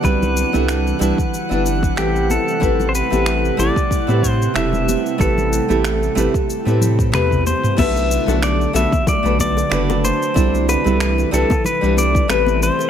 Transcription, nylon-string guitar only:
X:1
M:4/4
L:1/16
Q:"Swing 16ths" 1/4=93
K:Clyd
V:1 name="Nylon-string guitar"
[G,CDEB]3 [G,CDEA]3 [G,CDEB] z2 [G,CDEB]3 [A,CEGB]4 | [A,CEGB]3 [A,CEGA]3 [A,CEGB] z2 [A,CEGB]3 [A,CEGB]4 | [A,CEGB]3 [A,CEGA]3 [A,CEGB] z2 [A,CEGB]3 [A,CEGB]4 | [A,B,DFB]3 [A,B,DFA]3 [A,B,DFB] z2 [A,B,DFB]3 [A,B,DFB]4 |
[G,CDEc]3 [G,CDEA]3 [G,CDEB] z2 [G,CDEB]3 [A,CEGB]4 |]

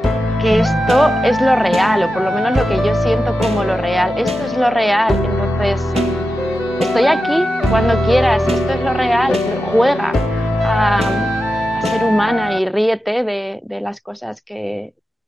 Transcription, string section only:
X:1
M:3/4
L:1/8
Q:1/4=71
K:Ador
V:1 name="String section"
[C,E,A,E]6- | [C,E,A,E]6 | [E,G,B,F]6- | [E,G,B,F]6 |
[C,A,E]6 |]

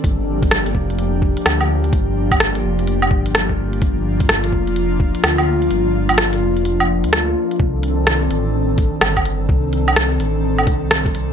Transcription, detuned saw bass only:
X:1
M:4/4
L:1/16
Q:"Swing 16ths" 1/4=127
K:Cdor
V:1 name="Detuned saw bass" clef=bass
G,,,6 F,,,4- F,,, z D,,4 | G,,,6 F,,,4 G,,,6 | G,,,6 F,,,4- F,,, z D,,4 | G,,,6 F,,,4- F,,, D,,3 z2 |
C,,6 A,,,4- A,,, z G,,,4 | C,,6 A,,,4 C,,6 |]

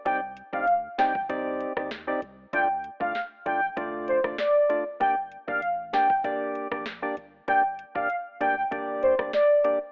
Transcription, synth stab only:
X:1
M:4/4
L:1/16
Q:1/4=97
K:Gm
V:1 name="Synth stab"
[CEGd] z2 [CEGd] z2 [CEGd] z [CEGd]3 [CEGd] z [CEGd] z2 | [A,DFd] z2 [A,DFd] z2 [A,DFd] z [A,DFd]3 [A,DFd] z2 [A,DFd] z | [B,DGd] z2 [B,DGd] z2 [B,DGd] z [B,DGd]3 [B,DGd] z [B,DGd] z2 | [B,DGd] z2 [B,DGd] z2 [B,DGd] z [B,DGd]3 [B,DGd] z2 [B,DGd] z |]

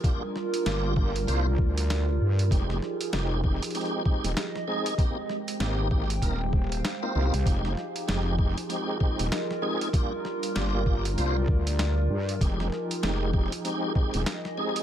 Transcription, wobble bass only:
X:1
M:4/4
L:1/16
Q:"Swing 16ths" 1/4=97
K:Fdor
V:1 name="Wobble bass" clef=bass
z4 G,,,4 C,,2 D,,4 G,,2 | F,,,2 z2 F,,,3 z4 E,,, z4 | z4 A,,,4 E,,,4 z2 C,, C,, | F,,,2 z2 F,,,3 z4 E,,, z4 |
z4 G,,,4 C,,2 D,,4 G,,2 | F,,,2 z2 F,,,3 z4 E,,, z4 |]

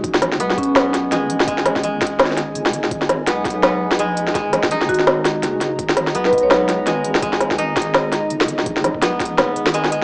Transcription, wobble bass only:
X:1
M:4/4
L:1/8
Q:"Swing 16ths" 1/4=167
K:G#m
V:1 name="Wobble bass" clef=bass
G,,,2 B,,,4 G,,,2 | G,,,3 G,,,3 F,,,2 | G,,,2 B,,,4 A,,,2 | G,,,3 G,,,3 F,,,2 |
G,,,2 B,,,4 G,,,2 | G,,,3 G,,,3 F,,,2 | G,,,2 A,,,3 G,,,3 |]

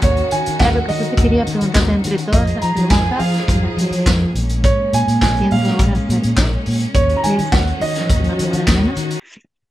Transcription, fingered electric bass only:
X:1
M:4/4
L:1/16
Q:1/4=104
K:Ebm
V:1 name="Fingered electric bass" clef=bass
E,,2 E, E, E,,2 E,2 E,,2 E, E, E,,2 E,2 | F,,2 F, F, F,,2 F,2 F,,2 F, F, F,,2 B,,,2- | B,,,2 B,, B,, B,,,2 B,,2 B,,,2 B,, B,, B,,,2 B,,2 | E,,2 E, E, E,,2 E,2 E,,2 E, E, E,,2 E,2 |]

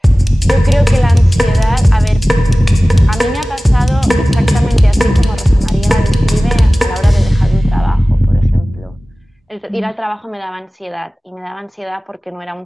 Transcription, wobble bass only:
X:1
M:4/4
L:1/16
Q:"Swing 16ths" 1/4=133
K:Clyd
V:1 name="Wobble bass" clef=bass
E,,,3 E,,,6 E,,2 E,,,4- E,,, | E,,,3 E,,,6- E,,, E,, z4 z | C,,3 C,,6 G,,,2 C,,3 z2 | D,,,3 D,,,6- D,,, D,, z3 E,,,2- |
E,,,12 z4 | z16 |]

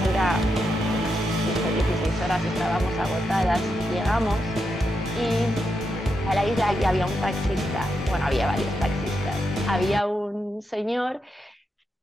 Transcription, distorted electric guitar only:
X:1
M:4/4
L:1/8
Q:1/4=120
K:Amix
V:1 name="Distorted electric guitar" clef=bass
[A,,E,A,] [E,A,] [A,,E,A,]2 [A,,E,A,] [E,A,] [A,,E,A,] [E,A,] | [A,,E,A,]2 [A,,E,A,]2 [A,,E,A,]2 [A,,E,A,]2 | [A,,E,A,]2 [A,,E,A,]2 [A,,E,A,]2 [A,,E,A,]2 | [G,,D,G,]2 [G,,D,G,]2 [G,,D,G,]2 [G,,D,G,]2 |
[G,,D,G,]2 [G,,D,G,]2 [G,,D,G,]2 [G,,D,G,]2 |]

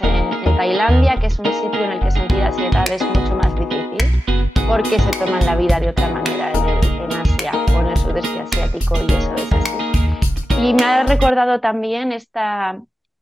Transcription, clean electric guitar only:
X:1
M:4/4
L:1/16
Q:1/4=106
K:G#m
V:1 name="Clean electric guitar"
[A,DG] z [A,DG] [A,DG] z [A,DG] [A,DG] z3 [A,DG] z [A,DG] z2 [A,DG] | [B,FG] z [B,FG] [B,FG] z [B,FG] [B,FG] z3 [B,FG] z3 [B,FG] z | [B,FG] z [B,FG] [B,FG] z [B,FG] [B,FG] z3 [B,FG] z [B,FG] z2 [A,DG] | [A,DG] z [A,DG] [A,DG] z [A,DG] [A,DG] z3 [A,DG] z [A,DG] z2 [A,DG] |
[A,DG] z [A,DG] [A,DG] z [A,DG] [A,DG] z3 [A,DG] z [A,DG] z2 [A,DG] |]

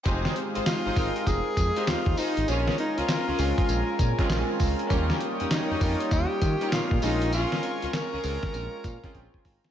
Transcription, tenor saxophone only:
X:1
M:4/4
L:1/16
Q:"Swing 16ths" 1/4=99
K:Bbdor
V:1 name="Tenor saxophone"
z4 F4 A4 F2 E2 | D2 E F8 z4 z | z4 E4 G4 F2 E2 | F4 B8- B2 z2 |]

